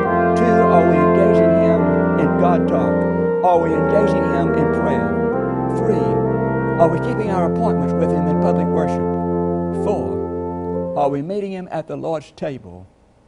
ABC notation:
X:1
M:4/4
L:1/8
Q:1/4=66
K:F
V:1 name="Trumpet section"
c4 B2 B2 | B2 B2 A2 B2 | A6- A z |]
V:2 name="French horn section"
A G A2 B2 c B | A2 G B A4 | A2 D F2 G A c |]
V:3 name="Trombone section"
F3 E D C D z | ^C2 B,2 =C B, A, G, | F,6- F, z |]
V:4 name="Trombone" clef=bass
A,4 G,2 G, z | G,2 G,2 F,2 E,2 | F,6- F, z |]
V:5 name="Tuba" clef=bass
F,,6- F,, z | E,,4 C,,4 | F,,6- F,, z |]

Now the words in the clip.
Two, are we engaging Him in God talk? Are we engaging Him in prayer? Three, are we keeping our appointments with Him in public worship? Four, are we meeting Him at the Lord's table?